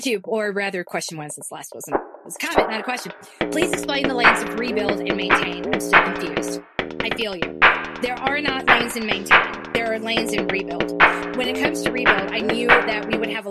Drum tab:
HH |xxxxxxx-xxxxxx--|xxxxxxx-xxxxxx--|xxxxxxx-xxxxxx--|xxxxxxx-xxxxxx--|
CP |----------------|--x-----x-------|--------x-------|--x-----x-------|
BD |----------------|----------------|o-oo--o-------o-|o-oo--o-----o---|

HH |xxxxxxx-xxxxxx--|xxxxxxo-xxxxxx--|xxxxxxx-xxxxxx--|xxxxxxx-xxxxxx--|
CP |--------x-------|--x-----x-------|--------x-------|--x-----x-------|
BD |o-oo--o-------o-|o-oo--o-----o---|o-oo--o-------o-|o-oo--o-----o---|